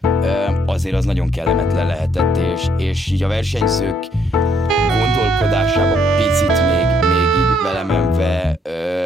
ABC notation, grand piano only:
X:1
M:4/4
L:1/8
Q:"Swing" 1/4=112
K:Emix
V:1 name="Grand piano"
[B,EA]2 z3 [B,EA]2 z | [B,EA]2 z3 [B,EA]2 z | [B,EA]2 z3 [B,EA]2 z | [B,EA]2 z3 [B,EG]2 z |]